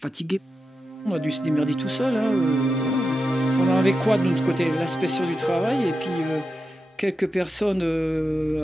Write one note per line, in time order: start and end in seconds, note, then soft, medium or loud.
0.19 7.81 C3 medium
0.19 7.93 C3 medium
0.19 7.92 C4 medium
1.08 7.82 C4 medium
1.15 2.47 D#5 medium
1.70 5.52 D#4 medium
1.88 5.52 A#4 medium
1.88 4.00 D6 medium
4.00 7.83 G5 medium
4.49 7.82 G4 medium
5.06 7.81 G#4 medium
5.42 6.76 A#4 medium
5.72 7.82 D#5 medium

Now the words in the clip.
fatigué. On a dû se démerder tout seul. hein, voilà. On avait quoi de notre côté? L'inspection du travail et puis euh, quelques personnes euh,